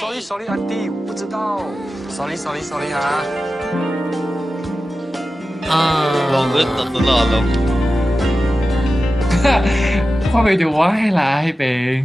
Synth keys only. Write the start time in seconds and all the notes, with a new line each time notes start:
0.48 G3 C4
0.52 D4 F4
0.57 A#4
2.78 A4 D5
2.95 C5 F5
3.19 D5 G5
3.36 C5 F5
3.59 A4 D5
3.72 F3 C4
3.76 D4 D#4
3.81 A#4
5.62 D#5 A5
5.79 C5 F5
6.03 A4 D5
6.44 G4 C5
6.99 G3 C4 D4 F4
7.03 A#4
8.20 G3 C4 C#4 F4
8.24 A#4
8.29 D4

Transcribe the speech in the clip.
！Sorry Sorry，安迪，我不知道。Sorry Sorry Sorry 啊！啊，龍嗰度都落龍。看未到我係啦，迄邊。